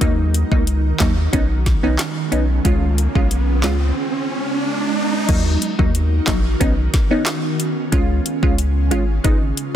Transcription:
Already playing: ambient pad D#4
0.01 analog synth bass D#2, ambient pad D#3 F#4 A#4, synth stab F#3 A#3 D#4, kick, closed hi-hat, riser
0.34 closed hi-hat
0.51 analog synth bass C#2, synth stab F#3 A#3 D#4, kick
0.67 closed hi-hat
1.00 analog synth bass D#2, synth stab F#3 A#3 D#4, kick, snare, clap, closed hi-hat
1.33 analog synth bass B1, ambient pad D#3 B3 C#4, synth stab B3 C#4 D#4, kick, closed hi-hat
1.66 kick, snare, closed hi-hat
1.83 analog synth bass B1, synth stab B3 C#4 D#4
1.99 snare, clap, closed hi-hat
2.32 analog synth bass B1, synth stab B3 C#4 D#4, closed hi-hat
2.65 analog synth bass C#2, ambient pad C#3 F4 G#4, synth stab G#3 C#4 F4, kick, closed hi-hat
2.98 closed hi-hat
3.15 analog synth bass B1, synth stab G#3 C#4 F4, kick
3.31 closed hi-hat
3.64 analog synth bass C#2, synth stab G#3 C#4 F4, snare, clap, closed hi-hat
3.97 ambient pad G#3 B3 D#4
5.28 analog synth bass D#2, ambient pad D#3 D#4 F#4 A#4, synth stab F#3 A#3 D#4, kick, closed hi-hat, crash
5.62 closed hi-hat
5.79 analog synth bass D#2, synth stab F#3 A#3 D#4, kick
5.95 closed hi-hat
6.27 analog synth bass A#1, synth stab F#3 A#3 D#4, kick, snare, clap, closed hi-hat
6.60 analog synth bass B1, synth stab B3 C#4 D#4, ambient pad B3 C#4, kick, closed hi-hat
6.94 kick, snare, closed hi-hat
7.11 synth stab B3 C#4 D#4
7.26 snare, clap, closed hi-hat
7.60 closed hi-hat
7.92 analog synth bass C#2, ambient pad C#3 F4 G#4, synth stab G#3 C#4 F4, kick, closed hi-hat
8.26 closed hi-hat
8.43 analog synth bass C#2, synth stab G#3 C#4 F4, kick
8.58 closed hi-hat
8.91 analog synth bass G#1, synth stab G#3 C#4 F4, closed hi-hat
9.24 analog synth bass G#1, synth stab G#3 B3 D#4, ambient pad G#3 B3 D#4, kick, closed hi-hat
9.57 closed hi-hat

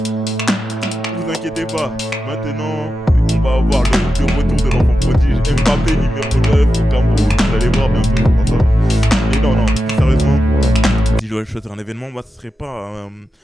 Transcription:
Already playing: synth drone A2
0.05 closed hi-hat
0.27 open hi-hat
0.39 finger snap
0.48 snare, clap, closed hi-hat
0.70 closed hi-hat
0.83 finger snap, snare
0.91 closed hi-hat
1.04 finger snap
1.35 kick, closed hi-hat
1.56 closed hi-hat
1.69 closed hi-hat
1.78 closed hi-hat
1.99 open hi-hat
2.12 finger snap
3.07 wobble bass A1, synth drone A2, kick
3.29 closed hi-hat
3.67 wobble bass G#1
3.72 open hi-hat
3.85 finger snap, closed hi-hat
3.94 wobble bass E1, snare, clap
4.15 closed hi-hat
4.28 finger snap, snare
4.37 wobble bass E1
4.58 closed hi-hat
4.71 finger snap
4.80 kick
5.02 closed hi-hat
5.14 kick
5.23 wobble bass E1
5.45 open hi-hat
5.58 finger snap, closed hi-hat
5.66 snare, clap
5.88 finger snap, closed hi-hat
6.22 finger snap
6.31 wobble bass A1, closed hi-hat
6.44 finger snap
6.53 wobble bass A1, kick
6.74 closed hi-hat
7.13 wobble bass G#1
7.18 open hi-hat
7.30 finger snap, closed hi-hat
7.39 wobble bass E1, snare, clap
7.61 closed hi-hat
7.74 finger snap, snare
7.82 wobble bass E1
8.04 closed hi-hat
8.17 finger snap
8.25 kick
8.47 closed hi-hat
8.60 kick
8.69 wobble bass A1
8.90 open hi-hat
9.03 finger snap, closed hi-hat
9.12 wobble bass A1, snare, clap
9.33 finger snap, closed hi-hat
9.68 finger snap
9.76 closed hi-hat
9.89 finger snap
9.98 wobble bass D2, kick
10.20 closed hi-hat
10.63 open hi-hat
10.76 finger snap, closed hi-hat
10.84 wobble bass A1, snare, clap
11.06 closed hi-hat

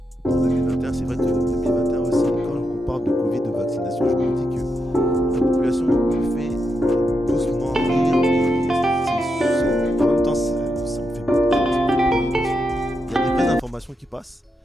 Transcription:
0.25 upright piano F1 F2 C4 F4 A4 C5
1.19 upright piano C4 F4 A4 C5
1.65 upright piano C4 F4 A4 D5
2.12 upright piano A#1 A#2 D4 F4 A#4 C5
3.07 upright piano D4 F4 A#4 C5
3.30 upright piano G4 C5
3.54 upright piano A4 D5
3.77 upright piano C5 F5
4.00 upright piano C2 C3 C4 F4 G4 C5
4.94 upright piano C4 F4 G4 A4
5.41 upright piano C4 F4 G4 C5
5.88 upright piano A#1 A#2 D4 F4 A#4 C5
6.82 upright piano D4 F4 A#4 C5
7.29 upright piano D4 F4 A#4 C5
7.76 upright piano F1 F2 C4 F4 A4 C5, clean electric guitar A4
7.89 clean electric guitar F4
8.12 upright piano C4 F4 G4 C5, clean electric guitar F4
8.18 upright piano A4
8.23 clean electric guitar A4
8.70 clean electric guitar F4
8.84 clean electric guitar G4
9.07 clean electric guitar F4
9.18 clean electric guitar E4
9.40 upright piano C4 F4 A4 D5, clean electric guitar D4
9.64 upright piano A#1 A#2 D4 F4 A#4 C5
10.00 upright piano D4 F4 A#4 D5
11.28 upright piano D4 F4 A#4 D5
11.52 upright piano C2 C3 C4 F4 G4 C5, clean electric guitar F4
11.66 clean electric guitar F4
11.88 upright piano C4 F4 G4 C5, clean electric guitar G4
11.99 clean electric guitar G4
12.12 clean electric guitar A#4
12.35 clean electric guitar A4
12.45 clean electric guitar G4
13.16 upright piano C4 F4 G4 C5, clean electric guitar G4
13.39 upright piano A#1 A#2 D4 F4 A#4 C5, clean electric guitar F4

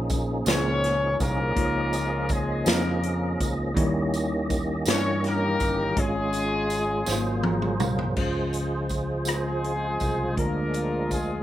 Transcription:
Already playing: fingered electric bass A#1, tine electric piano A#2 A#3 C#4 G#4 C5, tonewheel organ F3 A#3 C#4 D#4 G#4
0.10 kick, closed hi-hat, tambourine
0.45 fingered electric bass C#2, tine electric piano A#3 C#4 G#4 C5, snare, closed hi-hat, tambourine
0.49 horn section C#4 F4 G#4 C#5
0.55 tine electric piano C#5
0.84 snare, closed hi-hat
1.20 fingered electric bass C2, horn section A#3 D#4 F4 A#4, kick, closed hi-hat, tambourine
1.55 fingered electric bass C#2, tine electric piano C#3 A#3 D#4 F4 C#5, tonewheel organ A#3 D#5, kick, closed hi-hat
1.93 closed hi-hat, tambourine
2.29 horn section G#3 G#4, kick, closed hi-hat, tambourine
2.65 fingered electric bass F2, tine electric piano A#3 D#4 F4 D#5, horn section A#3 D#4 A#4, snare, closed hi-hat, tambourine
2.69 horn section F4
3.03 closed hi-hat
3.40 fingered electric bass C#2, kick, closed hi-hat, tambourine
3.74 fingered electric bass D#2, tine electric piano D#3 G3 D#4 E4 C#5, tonewheel organ D#3 C#4 G4, kick, closed hi-hat
4.14 closed hi-hat, tambourine
4.50 kick, closed hi-hat, tambourine
4.85 fingered electric bass G2, tine electric piano E3 D#4 E4 C#5, snare, closed hi-hat, tambourine
4.89 tine electric piano G3, horn section C#4 C#5
5.24 horn section A#3 C#4 G4 A#4, snare, closed hi-hat
5.60 fingered electric bass G1, kick, closed hi-hat, tambourine
5.96 fingered electric bass G#1, tine electric piano G#2 G#3 C#4 F4 C#5, tonewheel organ G#3 F4, horn section G#3 C#4 G#4, kick, closed hi-hat
6.00 horn section F4
6.33 closed hi-hat, tambourine
6.70 closed hi-hat, tambourine
7.05 fingered electric bass G#1, tine electric piano G#2 F#3 A#3 F4 C5, tonewheel organ F#3 A#3 G#4 C5, snare, tambourine
7.43 tine electric piano A#5, high tom
7.62 mid tom
7.80 fingered electric bass C2, tine electric piano F5, mid tom, tambourine
7.99 floor tom
8.16 fingered electric bass C#2, tine electric piano C#3 G#3 C#4 F4 C5, tonewheel organ F3 G#3 F4 G#4 C5, kick, crash
8.53 closed hi-hat, tambourine
8.89 kick, closed hi-hat, tambourine
9.25 tine electric piano C#3 G#3 F4 C5, cross-stick, closed hi-hat, tambourine
9.30 horn section G#3 C4 F4 G#4
9.35 tine electric piano C5
9.64 closed hi-hat
10.00 fingered electric bass C2, kick, closed hi-hat, tambourine
10.36 fingered electric bass D2, tine electric piano D3 G#3 D4 F4 A#4, tonewheel organ A#3 D4 G#4, horn section A#3 F4 A#4, kick, closed hi-hat
10.74 closed hi-hat, tambourine
11.11 horn section G#3 G#4, kick, closed hi-hat, tambourine

